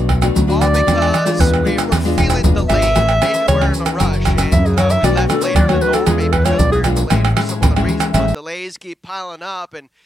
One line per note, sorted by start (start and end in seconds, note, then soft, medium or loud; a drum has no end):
0.00 0.28 B1 loud
0.00 0.33 B2 medium
0.09 pandeiro medium
0.09 tamborim medium
0.09 surdo medium
0.21 0.44 A3 medium
0.21 0.44 D4 medium
0.21 0.44 F#4 medium
0.21 pandeiro medium
0.21 tamborim medium
0.21 maracas medium
0.35 0.80 D2 medium
0.35 0.85 F#3 medium
0.35 pandeiro medium
0.35 maracas medium
0.35 surdo loud
0.47 0.83 A3 medium
0.47 0.83 D4 medium
0.47 0.83 F#4 medium
0.47 pandeiro soft
0.47 maracas soft
0.61 1.42 D5 medium
0.61 pandeiro medium
0.61 tamborim medium
0.61 maracas medium
0.74 pandeiro medium
0.74 maracas medium
0.86 1.10 E2 medium
0.86 1.37 E3 medium
0.86 1.12 G#3 medium
0.86 1.12 D4 medium
0.86 1.12 F4 medium
0.86 pandeiro medium
0.86 tamborim medium
0.86 maracas medium
0.86 surdo medium
1.02 pandeiro soft
1.02 tamborim medium
1.02 maracas soft
1.14 pandeiro medium
1.14 tamborim medium
1.14 maracas medium
1.25 1.61 G#3 medium
1.25 1.61 D4 medium
1.25 1.61 F4 medium
1.25 pandeiro medium
1.25 maracas medium
1.39 1.62 E2 medium
1.39 1.89 B2 medium
1.39 1.66 B4 medium
1.39 pandeiro medium
1.39 tamborim medium
1.39 maracas medium
1.39 surdo loud
1.54 pandeiro soft
1.54 tamborim medium
1.54 maracas soft
1.65 1.90 G#3 medium
1.65 1.90 D4 medium
1.65 1.90 F4 medium
1.65 pandeiro medium
1.78 pandeiro medium
1.78 tamborim medium
1.78 maracas medium
1.92 2.14 E2 loud
1.92 2.41 E3 medium
1.92 pandeiro medium
1.92 tamborim medium
1.92 maracas medium
1.92 surdo medium
2.04 2.39 G#3 medium
2.04 2.40 D4 medium
2.04 2.40 F4 medium
2.04 pandeiro soft
2.04 maracas soft
2.17 2.41 E1 medium
2.17 pandeiro medium
2.17 tamborim medium
2.17 maracas medium
2.17 surdo medium
2.30 pandeiro medium
2.30 tamborim medium
2.30 maracas medium
2.43 2.67 F1 medium
2.43 2.93 B2 medium
2.43 2.59 G#3 medium
2.43 2.59 D4 soft
2.43 2.59 F4 medium
2.43 pandeiro medium
2.43 maracas medium
2.43 surdo loud
2.58 pandeiro soft
2.58 maracas soft
2.68 2.93 G#1 medium
2.68 2.85 G#3 medium
2.68 2.85 D4 medium
2.68 2.85 F4 medium
2.68 3.43 E5 loud
2.68 pandeiro medium
2.68 tamborim medium
2.68 maracas medium
2.82 pandeiro medium
2.82 maracas medium
2.96 3.18 A1 loud
2.96 3.45 A3 medium
2.96 3.11 C#4 medium
2.96 3.11 G#4 medium
2.96 3.11 B4 medium
2.96 pandeiro medium
2.96 tamborim medium
2.96 maracas medium
2.96 surdo medium
3.09 pandeiro soft
3.09 tamborim medium
3.09 maracas soft
3.21 3.56 C#4 medium
3.21 3.57 G#4 medium
3.21 3.57 B4 medium
3.21 pandeiro medium
3.21 tamborim medium
3.21 maracas medium
3.34 pandeiro medium
3.34 maracas medium
3.48 3.70 C#2 medium
3.48 3.97 E3 medium
3.48 3.64 C#5 medium
3.48 pandeiro medium
3.48 tamborim medium
3.48 maracas medium
3.48 surdo loud
3.61 3.96 C#4 medium
3.61 3.96 G#4 medium
3.61 3.96 B4 medium
3.61 pandeiro soft
3.61 tamborim medium
3.61 maracas soft
3.74 pandeiro medium
3.74 maracas medium
3.86 pandeiro medium
3.86 tamborim medium
3.86 maracas medium
4.00 4.44 F#1 loud
4.00 4.49 F#3 medium
4.00 4.22 C#4 medium
4.00 4.22 E4 medium
4.00 4.22 A#4 medium
4.00 pandeiro medium
4.00 tamborim medium
4.00 maracas medium
4.00 surdo medium
4.13 pandeiro soft
4.13 maracas soft
4.25 4.34 C#4 medium
4.25 4.35 E4 medium
4.25 4.35 A#4 medium
4.25 pandeiro medium
4.25 tamborim medium
4.25 maracas medium
4.25 surdo medium
4.38 4.73 C#4 medium
4.38 4.73 E4 medium
4.38 4.73 A#4 medium
4.38 pandeiro medium
4.38 tamborim medium
4.38 maracas medium
4.51 4.96 F#2 medium
4.51 5.01 C#3 medium
4.51 4.68 E5 medium
4.51 pandeiro medium
4.51 maracas medium
4.51 surdo loud
4.66 4.80 G#4 medium
4.66 pandeiro soft
4.66 maracas soft
4.76 5.01 C#4 soft
4.76 5.01 E4 medium
4.76 5.01 A#4 medium
4.76 4.93 C#5 loud
4.76 pandeiro medium
4.76 tamborim medium
4.76 maracas medium
4.90 5.06 E5 medium
4.90 pandeiro medium
4.90 maracas medium
5.03 5.25 B1 loud
5.03 5.53 B2 medium
5.03 5.25 A3 medium
5.03 5.25 D4 medium
5.03 5.25 F#4 medium
5.03 5.21 D5 medium
5.03 pandeiro medium
5.03 tamborim medium
5.03 maracas medium
5.03 surdo medium
5.17 5.31 F#4 medium
5.17 pandeiro soft
5.17 tamborim medium
5.17 maracas soft
5.29 5.53 A3 medium
5.29 5.54 D4 medium
5.29 5.54 F#4 medium
5.29 5.45 A4 medium
5.29 pandeiro medium
5.29 tamborim medium
5.29 maracas medium
5.41 5.57 C#5 medium
5.41 pandeiro medium
5.41 maracas medium
5.54 5.77 D#2 medium
5.54 6.04 F#3 medium
5.54 5.70 D5 medium
5.54 pandeiro medium
5.54 tamborim medium
5.54 maracas medium
5.54 surdo loud
5.69 6.03 A3 medium
5.69 6.03 D4 medium
5.69 6.04 F#4 medium
5.69 5.84 C#5 medium
5.69 pandeiro soft
5.69 tamborim medium
5.69 maracas soft
5.81 5.95 B4 medium
5.81 pandeiro medium
5.93 6.09 A4 medium
5.93 pandeiro medium
5.93 tamborim medium
5.93 maracas medium
6.06 6.51 E2 loud
6.06 6.56 E3 medium
6.06 6.31 G#3 medium
6.06 6.32 D4 medium
6.06 6.32 F4 medium
6.06 6.22 G#4 medium
6.06 pandeiro medium
6.06 tamborim medium
6.06 maracas medium
6.06 surdo medium
6.20 6.34 A4 medium
6.20 pandeiro soft
6.20 maracas soft
6.32 6.47 B4 medium
6.32 pandeiro medium
6.32 tamborim medium
6.32 surdo medium
6.44 6.80 G#3 medium
6.44 6.80 D4 medium
6.44 6.80 F4 medium
6.44 6.60 C#5 medium
6.44 pandeiro medium
6.44 tamborim medium
6.44 maracas medium
6.58 7.03 B1 loud
6.58 7.08 B2 medium
6.58 6.71 D5 medium
6.58 pandeiro medium
6.58 maracas medium
6.58 surdo loud
6.72 6.80 G#4 medium
6.72 pandeiro soft
6.72 maracas soft
6.84 7.01 G#3 medium
6.84 7.01 D4 medium
6.84 7.01 F4 medium
6.84 pandeiro medium
6.84 tamborim medium
6.84 maracas medium
6.96 pandeiro medium
6.96 maracas medium
7.10 7.33 A1 medium
7.10 7.60 A2 medium
7.10 7.26 G#3 medium
7.10 7.26 C#4 medium
7.10 7.26 E4 medium
7.10 pandeiro medium
7.10 tamborim medium
7.10 maracas medium
7.10 surdo medium
7.25 pandeiro soft
7.25 tamborim medium
7.25 maracas soft
7.36 7.71 G#3 medium
7.36 7.71 C#4 medium
7.36 7.72 E4 medium
7.36 pandeiro medium
7.36 tamborim medium
7.49 pandeiro medium
7.49 maracas medium
7.62 7.84 A1 medium
7.62 8.12 E3 medium
7.62 pandeiro medium
7.62 tamborim medium
7.62 maracas medium
7.62 surdo loud
7.76 8.10 G#3 medium
7.76 8.11 C#4 medium
7.76 8.11 E4 medium
7.76 pandeiro soft
7.76 tamborim medium
7.76 maracas soft
7.89 pandeiro medium
8.00 pandeiro medium
8.00 tamborim medium
8.00 maracas medium
8.14 8.35 A1 loud
8.14 8.35 A2 medium
8.14 8.30 G#3 medium
8.14 8.30 C#4 medium
8.14 8.30 E4 medium
8.14 8.35 E5 medium
8.14 pandeiro medium
8.14 tamborim medium
8.14 maracas medium
8.14 surdo medium
8.28 pandeiro soft
8.28 maracas soft